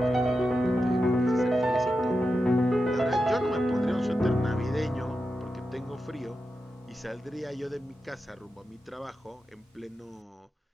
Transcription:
0.00 0.97 B1 medium
0.00 0.98 B2 medium
0.00 0.51 B3 medium
0.00 0.39 F#4 medium
0.00 1.04 B4 medium
0.00 0.21 D#5 medium
0.14 0.34 F#5 medium
0.26 0.46 D#5 medium
0.39 0.59 F#4 medium
0.51 0.71 B3 medium
0.64 0.84 F#3 soft
0.77 0.97 B3 medium
0.90 1.02 F#3 soft
1.03 2.42 B2 medium
1.13 1.33 B3 medium
1.27 1.46 A4 soft
1.39 1.58 B4 medium
1.51 1.70 D#5 medium
1.63 1.81 A5 medium
1.74 1.93 D#5 medium
1.86 2.05 A4 soft
1.99 2.17 B3 soft
2.10 2.29 F#3 soft
2.22 2.41 B3 medium
2.33 2.46 F#3 soft
2.46 4.15 B2 medium
2.58 2.79 B3 soft
2.72 2.93 G#4 medium
2.86 3.07 B4 medium
2.99 3.21 E5 medium
3.13 3.35 G#5 medium
3.26 3.50 E5 medium
3.41 3.65 G#4 soft
3.56 3.81 B3 medium
3.71 3.97 G#3 soft
3.88 4.13 B3 soft
4.04 4.20 G#3 soft
4.20 8.67 B1 soft
4.20 8.68 F#2 soft
4.20 8.67 F#3 soft
4.20 8.68 B3 soft
4.20 8.68 D#4 soft
4.20 8.68 F#4 soft

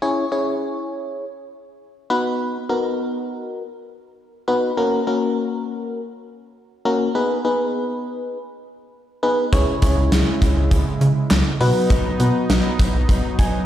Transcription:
0.02 0.25 C#4 medium
0.02 0.25 E4 medium
0.02 0.25 G#4 medium
0.02 0.25 C#5 loud
0.32 1.25 C#4 medium
0.32 1.25 E4 medium
0.32 1.25 G#4 medium
0.32 1.25 C#5 medium
2.10 2.58 B3 medium
2.10 2.58 D#4 medium
2.10 2.58 F#4 medium
2.10 2.58 B4 loud
2.69 3.63 B3 medium
2.69 3.63 D#4 medium
2.69 3.63 F#4 medium
2.69 3.63 A#4 medium
4.48 4.71 B3 medium
4.48 4.71 D#4 medium
4.48 4.71 F#4 medium
4.48 4.71 B4 medium
4.77 5.01 A#3 medium
4.77 5.01 C#4 medium
4.77 5.01 F#4 medium
4.77 5.01 A#4 loud
5.07 6.01 A#3 medium
5.07 6.01 C#4 medium
5.07 6.01 F#4 medium
5.07 6.01 A#4 medium
6.85 7.09 A#3 medium
6.85 7.09 C#4 medium
6.85 7.09 F#4 medium
6.85 7.09 A#4 loud
7.15 7.38 B3 medium
7.15 7.38 D#4 medium
7.15 7.38 G#4 medium
7.15 7.38 B4 loud
7.45 8.38 B3 medium
7.45 8.38 D#4 medium
7.45 8.38 G#4 medium
7.45 8.38 B4 medium
9.23 9.46 B3 medium
9.23 9.46 D#4 medium
9.23 9.46 G#4 medium
9.23 9.46 B4 loud
9.53 9.64 C#2 loud
9.53 11.58 C#3 medium
9.53 11.58 G#3 medium
9.53 9.76 C#4 medium
9.53 11.58 E4 loud
9.53 9.76 E4 medium
9.53 9.76 G#4 medium
9.53 9.76 C#5 loud
9.53 kick loud
9.53 closed hi-hat medium
9.82 9.94 C#2 loud
9.82 10.76 C#4 medium
9.82 10.76 E4 medium
9.82 10.76 G#4 medium
9.82 10.76 C#5 medium
9.82 kick loud
9.82 closed hi-hat medium
9.97 10.09 C#2 loud
10.12 10.24 C#2 loud
10.12 snare loud
10.12 closed hi-hat medium
10.42 10.53 C#2 loud
10.42 kick loud
10.42 closed hi-hat medium
10.57 10.68 C#2 loud
10.71 10.83 C#2 loud
10.71 kick medium
10.71 closed hi-hat medium
11.01 11.13 C#3 loud
11.01 closed hi-hat medium
11.31 11.42 C#2 loud
11.31 snare loud
11.31 clap loud
11.31 closed hi-hat medium
11.61 11.72 B2 loud
11.61 13.65 F#3 medium
11.61 12.08 B3 medium
11.61 13.65 B3 medium
11.61 12.08 D#4 medium
11.61 13.65 D#4 medium
11.61 12.08 F#4 medium
11.61 12.08 B4 loud
11.61 open hi-hat medium
11.90 12.02 B1 loud
11.90 kick loud
11.90 closed hi-hat medium
12.20 12.31 B2 loud
12.20 13.13 B3 medium
12.20 13.13 D#4 medium
12.20 13.13 F#4 medium
12.20 13.13 B4 medium
12.20 closed hi-hat medium
12.50 12.61 B1 loud
12.50 snare loud
12.50 closed hi-hat medium
12.79 12.91 B1 loud
12.79 kick loud
12.79 closed hi-hat medium
12.94 13.06 B1 loud
13.09 13.21 B1 loud
13.09 kick loud
13.09 closed hi-hat medium
13.39 13.50 B1 loud
13.39 13.65 G#5 medium
13.39 kick medium
13.39 closed hi-hat medium

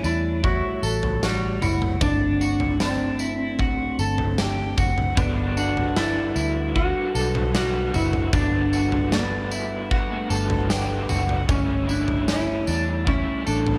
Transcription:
0.00 1.98 G3 medium
0.00 1.98 A3 medium
0.00 0.43 D4 medium
0.00 1.98 C#5 medium
0.04 0.60 E2 loud
0.04 0.44 E4 loud
0.04 tambourine medium
0.43 0.83 E4 loud
0.43 1.22 F#4 loud
0.43 kick medium
0.43 floor tom medium
0.83 1.58 A1 medium
0.83 1.23 A4 medium
0.83 tambourine medium
1.03 floor tom medium
1.23 1.62 G3 medium
1.23 1.62 F#4 medium
1.23 snare loud
1.23 tambourine medium
1.61 1.99 F#1 medium
1.61 2.02 E4 medium
1.61 2.01 F#4 medium
1.61 floor tom medium
1.61 tambourine medium
1.82 floor tom medium
2.01 3.95 G1 loud
2.01 5.15 A3 medium
2.01 5.14 C4 medium
2.01 2.41 D4 loud
2.01 11.45 D4 medium
2.01 2.80 D4 loud
2.01 kick loud
2.01 floor tom loud
2.01 tambourine medium
2.41 2.80 F#4 medium
2.41 tambourine medium
2.60 floor tom medium
2.80 4.34 C4 medium
2.80 3.20 D4 medium
2.80 snare loud
2.80 tambourine medium
3.19 3.59 E4 medium
3.19 tambourine medium
3.59 3.99 F#4 medium
3.59 kick medium
3.59 floor tom medium
3.99 4.74 G1 medium
3.99 4.38 A4 medium
3.99 tambourine medium
4.18 floor tom medium
4.38 4.78 G4 medium
4.38 snare loud
4.38 tambourine medium
4.78 5.15 F#1 medium
4.78 5.17 F#4 medium
4.78 kick loud
4.78 floor tom medium
4.78 tambourine medium
4.98 floor tom medium
5.16 6.32 G1 medium
5.16 6.74 G3 medium
5.16 11.45 G3 medium
5.16 5.58 B3 loud
5.16 6.74 B3 medium
5.16 5.57 D4 loud
5.16 6.76 D4 medium
5.16 11.45 A4 medium
5.16 11.45 B4 medium
5.16 11.45 F#5 medium
5.16 kick loud
5.16 floor tom loud
5.16 tambourine medium
5.21 6.77 F#4 medium
5.57 5.98 D4 loud
5.57 5.96 F#4 medium
5.57 tambourine medium
5.77 floor tom medium
5.96 6.36 D4 medium
5.96 6.75 E4 loud
5.96 snare loud
5.96 tambourine loud
6.36 6.92 D2 loud
6.36 6.75 E4 medium
6.36 tambourine medium
6.74 7.53 G3 medium
6.74 7.53 B3 medium
6.74 7.54 D4 medium
6.74 7.14 F#4 medium
6.74 7.54 F#4 loud
6.74 7.56 F#4 medium
6.74 kick medium
7.15 7.90 B1 medium
7.15 7.54 A4 medium
7.15 tambourine medium
7.35 floor tom medium
7.53 8.31 G3 medium
7.53 7.94 G3 medium
7.53 8.32 B3 medium
7.53 8.34 D4 medium
7.53 7.95 F#4 loud
7.53 8.34 F#4 medium
7.53 snare loud
7.53 tambourine loud
7.94 8.31 F#1 medium
7.94 8.34 E4 medium
7.94 8.33 F#4 medium
7.94 floor tom medium
7.94 tambourine medium
8.13 floor tom medium
8.31 10.27 G1 loud
8.31 9.90 G3 medium
8.31 9.90 B3 medium
8.31 8.73 D4 loud
8.31 9.15 D4 loud
8.31 kick loud
8.31 floor tom loud
8.31 tambourine medium
8.35 9.92 D4 medium
8.35 9.92 F#4 medium
8.73 9.12 F#4 medium
8.73 tambourine medium
8.92 floor tom medium
9.12 10.15 B3 medium
9.12 9.52 D4 medium
9.12 snare loud
9.12 tambourine medium
9.51 9.91 E4 medium
9.51 tambourine medium
9.90 10.68 G3 medium
9.90 10.69 B3 medium
9.90 10.70 D4 medium
9.90 10.30 F#4 loud
9.90 10.71 F#4 medium
9.90 kick medium
10.15 10.66 A3 medium
10.30 11.05 G1 medium
10.30 10.69 A4 medium
10.30 tambourine medium
10.50 floor tom medium
10.69 11.47 G3 medium
10.69 11.49 B3 medium
10.69 11.50 D4 medium
10.69 11.50 F#4 medium
10.69 11.09 G4 medium
10.69 snare loud
10.69 tambourine medium
11.09 11.47 F#1 medium
11.09 11.49 F#4 medium
11.09 floor tom medium
11.09 tambourine medium
11.29 floor tom medium
11.47 12.63 G1 loud
11.47 13.04 G3 medium
11.47 13.79 G3 medium
11.47 13.79 A3 medium
11.47 11.88 C#4 loud
11.47 11.90 C#4 medium
11.47 13.79 C#5 medium
11.47 kick loud
11.47 floor tom loud
11.47 tambourine medium
11.51 13.07 E4 medium
11.51 13.08 A4 medium
11.88 12.29 D4 medium
11.88 12.28 E4 medium
11.88 tambourine medium
12.08 floor tom medium
12.28 12.67 C#4 medium
12.28 13.08 E4 loud
12.28 snare loud
12.28 tambourine medium
12.67 13.24 E2 loud
12.67 13.07 D4 medium
12.67 tambourine medium
13.05 13.79 G3 medium
13.05 13.48 C#4 medium
13.05 13.46 E4 medium
13.05 13.79 E4 medium
13.05 13.79 A4 medium
13.05 kick medium
13.05 floor tom medium
13.46 13.79 A1 medium
13.46 13.79 D4 medium
13.46 13.79 A4 medium
13.46 tambourine medium
13.67 floor tom medium

